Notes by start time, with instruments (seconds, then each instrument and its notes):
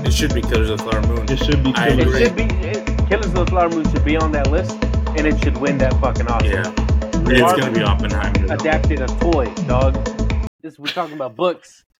0.06 synth arpeggio sound A3, kick, closed hi-hat, shaker
0.19 fm bass A1, synth arpeggio sound A3, closed hi-hat
0.30 synth arpeggio sound A3, kick, cross-stick, closed hi-hat, percussion blips, shaker
0.43 fm bass A1, synth arpeggio sound A3, closed hi-hat, percussion blips, shaker
0.54 synth arpeggio sound A3, finger snap, kick, cross-stick, closed hi-hat, shaker
0.68 fm bass A2, synth arpeggio sound A3, closed hi-hat
0.77 synth arpeggio sound A3, cross-stick, closed hi-hat, percussion blips, shaker
0.92 fm bass B1, synth arpeggio sound A3, finger snap, closed hi-hat, percussion blips, shaker
1.03 synth arpeggio sound A3, kick, closed hi-hat, shaker
1.16 synth arpeggio sound A3, cross-stick, closed hi-hat
1.28 fm bass G1, synth arpeggio sound A3, closed hi-hat, percussion blips, shaker
1.41 fm bass A1, synth arpeggio sound A3, cross-stick, closed hi-hat, shaker
1.52 synth arpeggio sound A3, finger snap, kick, closed hi-hat, percussion blips, shaker
1.65 synth arpeggio sound A3, cross-stick, closed hi-hat, percussion blips
1.77 synth arpeggio sound A3, closed hi-hat, mid tom, shaker
1.89 fm bass A1, synth arpeggio sound A3, closed hi-hat, shaker
2.01 synth arpeggio sound A3, kick, cross-stick, closed hi-hat, shaker
2.14 fm bass A1, synth arpeggio sound A3, closed hi-hat, percussion blips
2.25 synth arpeggio sound A3, cross-stick, closed hi-hat, shaker
2.38 fm bass A1, synth arpeggio sound A3, closed hi-hat, shaker
2.49 synth arpeggio sound A3, finger snap, kick, cross-stick, closed hi-hat, percussion blips, shaker
2.63 fm bass A2, synth arpeggio sound A3, closed hi-hat
2.74 synth arpeggio sound A3, closed hi-hat, percussion blips, shaker
2.87 fm bass B1, synth arpeggio sound A3, finger snap, cross-stick, closed hi-hat, shaker
2.98 synth arpeggio sound A3, kick, closed hi-hat, percussion blips, shaker
3.11 synth arpeggio sound A3, cross-stick, closed hi-hat
3.23 fm bass G1, synth arpeggio sound A3, closed hi-hat, mid tom, shaker
3.36 fm bass A1, synth arpeggio sound A3, cross-stick, closed hi-hat, percussion blips, shaker
3.47 synth arpeggio sound A3, finger snap, kick, closed hi-hat, shaker
3.60 synth arpeggio sound A3, closed hi-hat
3.71 synth arpeggio sound A3, cross-stick, closed hi-hat, shaker
3.84 fm bass A1, synth arpeggio sound A3, closed hi-hat, mid tom, percussion blips, shaker
3.96 synth arpeggio sound A3, kick, cross-stick, closed hi-hat, percussion blips, shaker
4.09 fm bass A1, synth arpeggio sound A3, closed hi-hat
4.20 synth arpeggio sound A3, kick, cross-stick, closed hi-hat, percussion blips, shaker
4.33 fm bass A1, synth arpeggio sound A3, closed hi-hat, shaker
4.45 synth arpeggio sound A3, finger snap, kick, closed hi-hat, shaker
4.58 fm bass A2, synth arpeggio sound A3, cross-stick, closed hi-hat, percussion blips
4.69 synth arpeggio sound A3, closed hi-hat, percussion blips, shaker
4.82 fm bass B1, synth arpeggio sound A3, finger snap, cross-stick, closed hi-hat, shaker
4.94 synth arpeggio sound A3, kick, closed hi-hat, shaker
5.07 synth arpeggio sound A3, cross-stick, closed hi-hat, percussion blips
5.18 fm bass G1, synth arpeggio sound A3, closed hi-hat, percussion blips, shaker
5.31 fm bass A1, synth arpeggio sound A3, closed hi-hat, shaker
5.42 synth arpeggio sound A3, finger snap, kick, cross-stick, closed hi-hat, shaker
5.55 synth arpeggio sound A3, closed hi-hat, percussion blips
5.67 synth arpeggio sound A3, cross-stick, closed hi-hat, mid tom, shaker
5.80 fm bass A1, synth arpeggio sound A3, closed hi-hat, percussion blips, shaker
5.91 synth arpeggio sound A3, kick, cross-stick, closed hi-hat, percussion blips, shaker
6.04 fm bass A1, synth arpeggio sound A3, closed hi-hat
6.16 synth arpeggio sound A3, kick, closed hi-hat, shaker
6.29 fm bass A1, synth arpeggio sound A3, cross-stick, closed hi-hat, shaker
6.40 synth arpeggio sound A3, finger snap, kick, closed hi-hat, percussion blips, shaker
6.53 fm bass A2, synth arpeggio sound A3, cross-stick, closed hi-hat
6.64 synth arpeggio sound A3, closed hi-hat, shaker
6.77 fm bass B1, synth arpeggio sound A3, finger snap, cross-stick, closed hi-hat, percussion blips, shaker
6.89 synth arpeggio sound A3, kick, closed hi-hat, shaker
7.02 synth arpeggio sound A3, closed hi-hat, percussion blips
7.13 fm bass A1, synth arpeggio sound E4, cross-stick, closed hi-hat, mid tom, shaker
7.26 fm bass G1, synth arpeggio sound A4, closed hi-hat, percussion blips, shaker
7.37 finger snap, cross-stick, closed hi-hat, shaker
7.51 synth arpeggio sound A4, closed hi-hat
7.62 synth arpeggio sound A3, cross-stick, closed hi-hat, percussion blips, shaker
7.75 synth arpeggio sound A3, closed hi-hat, mid tom, shaker
7.86 synth arpeggio sound A3, kick, closed hi-hat, shaker
7.99 fm bass A1, synth arpeggio sound A3, closed hi-hat
8.09 synth arpeggio sound A3, kick, cross-stick, closed hi-hat, percussion blips, shaker
8.24 fm bass A1, synth arpeggio sound A3, closed hi-hat, percussion blips, shaker
8.35 synth arpeggio sound A3, finger snap, kick, cross-stick, closed hi-hat, shaker
8.48 fm bass A2, synth arpeggio sound A3, closed hi-hat
8.59 synth arpeggio sound A3, cross-stick, closed hi-hat, percussion blips, shaker
8.72 fm bass B1, synth arpeggio sound A3, finger snap, closed hi-hat, percussion blips, shaker
8.84 synth arpeggio sound A3, kick, closed hi-hat, shaker
8.97 synth arpeggio sound A3, cross-stick, closed hi-hat
9.08 fm bass G1, synth arpeggio sound A3, closed hi-hat, percussion blips, shaker
9.21 fm bass A1, synth arpeggio sound A3, cross-stick, closed hi-hat, shaker
9.32 synth arpeggio sound A3, finger snap, kick, closed hi-hat, percussion blips, shaker
9.45 synth arpeggio sound A3, cross-stick, closed hi-hat, percussion blips
9.57 synth arpeggio sound A3, closed hi-hat, mid tom, shaker
9.69 fm bass A1, synth arpeggio sound A3, closed hi-hat, shaker
9.81 synth arpeggio sound A3, kick, cross-stick, closed hi-hat, shaker
9.94 fm bass A1, synth arpeggio sound A3, closed hi-hat, percussion blips
10.06 synth arpeggio sound A3, cross-stick, closed hi-hat, shaker
10.19 fm bass A1, synth arpeggio sound A3, closed hi-hat, shaker
10.30 synth arpeggio sound A3, finger snap, kick, cross-stick, closed hi-hat, percussion blips, shaker
10.43 fm bass A2, synth arpeggio sound A3, closed hi-hat